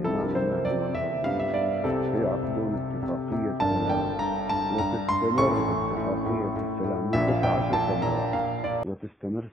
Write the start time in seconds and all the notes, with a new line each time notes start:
0.04 C2 C3 C4 E4 A4
0.20 A#4
0.35 C3 C5
0.65 C3 D5
0.95 C3 E5
1.24 G2 B3 G4 F5
1.40 E5
1.54 G2 D5
1.84 C2 C3 C4 G4 A4
2.13 C3
2.43 C3
2.73 C3
3.03 C3
3.32 C3
3.60 G1 G2 D4 A#4 A5
3.89 G2 G5
4.19 G2 A#5
4.49 G2 A5
4.78 G2 A#5
5.09 G2 C6
5.38 A1 A2 C#4 A4 C#6
5.68 A2
5.97 A2
6.26 A2
6.56 A2
6.84 A2
7.13 A#1 A#2 D4 F4 E5
7.28 F5
7.43 A#2 G5
7.73 A#2 A5
8.02 A#2 A#5
8.33 A#2 F5
8.64 A#2 D5